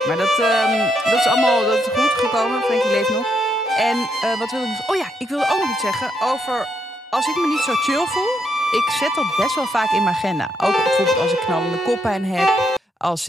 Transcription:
0.00 C5
0.09 B4
0.19 D5
0.42 E5
0.52 F#5
0.63 G5
0.73 E5
0.96 D5
1.04 E5
1.17 F#5
1.38 E5
1.47 C5
1.70 C5
1.84 C5
1.94 D5
2.17 B4
2.25 A4
2.37 G4
2.63 B4
2.81 C5
3.02 C5
3.23 A4
3.68 G5
3.80 A5
3.90 C6
4.10 C6
4.22 B5
4.42 A5
4.52 F#5
5.38 G5
5.50 A5
5.62 C6
5.81 C6
5.94 B5
6.17 A5
6.28 F#5
7.14 A5
7.26 C6
7.36 D6
7.55 E6
7.68 D6
7.90 C6
8.00 A5
8.12 B5
8.24 B5
8.45 D6
8.88 A5
9.00 B5
9.12 D6
9.30 D6
9.42 C6
9.64 B5
9.76 A5
10.62 G4
10.75 A4
10.86 C5
11.05 C5
11.17 B4
11.38 A4
11.49 F#4
12.37 G4
12.48 A4
12.58 C5

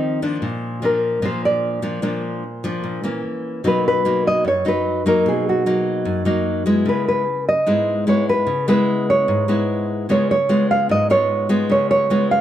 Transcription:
Already playing: D#3 F3 C4 D#4
0.22 F3 A#3 D4
0.42 A#2
0.82 F3 A#3 D4 A#4
1.22 A#2 F3 A#3 D4 C5
1.45 D5
1.82 F3 A#3 D4
2.02 A#2 F3 A#3 D4
2.64 F3 A#3 D4
2.84 A#2
3.04 E3 A#3 C#4
3.64 B2 F#3 A#3 D#4 B4
3.88 B4
4.05 F#3 A#3 D#4
4.27 D#5
4.45 F#2 C#5
4.65 F#3 D#4 B4
5.06 F#3 A#3 D#4 A#4
5.26 B2 G#4
5.49 F#4
5.66 F#3 A#3 D#4
6.05 F#2
6.25 F#3 A#3 D#4
6.66 G#3 B3 E4
6.86 C#3 B4
7.08 B4
7.49 D#5
7.67 G#2 G#3 B3 E4
8.07 G#3 B3 E4 C#5
8.29 B4
8.47 C#3
8.68 G#3 B3 E4 B4
9.10 C#5
9.28 G#2
9.48 G#3 B3 E4
10.09 C#3 G#3 B3 F4 C#5
10.31 C#5
10.49 G#3 B3 F4
10.71 F5
10.89 G#2 D#5
11.10 G#3 B3 F4 C#5
11.49 G#3 B3 F4
11.70 C#3 C#5
11.91 C#5
12.10 G#3 B3 F4
12.31 F5

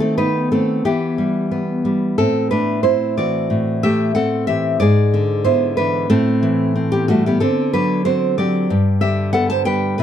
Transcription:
Already playing: D#3 A3
0.00 C4 A4
0.18 B3 D#4 B4
0.52 A3 C4 A4
0.85 E3 B3 G4
1.18 G3
1.51 B3
1.85 G3
2.18 A2 C4 A4
2.51 A3 D4 B4
2.83 C4 E4 C5
3.17 E3 F#4 D5
3.50 A2
3.83 A3 G4 E5
4.15 C4 A4 F#5
4.47 E3 G4 E5
4.80 G#2 G#4 D5
5.14 D3
5.44 B3 E4 C5
5.77 E3 D4 B4
6.10 A2 C4 A4
6.43 E3
6.76 C4
6.92 B3 G4
7.08 G3 A3 F#4
7.26 B3 G4
7.40 D3 C4 A4
7.73 F#3 D4 B4
8.05 C4 F#4 C5
8.38 F#3 G4 D5
8.70 G2
9.01 D3 G4 E5
9.33 B3 A4 F#5
9.50 C5 A5
9.65 G3 B4 G5
9.98 C3 B4

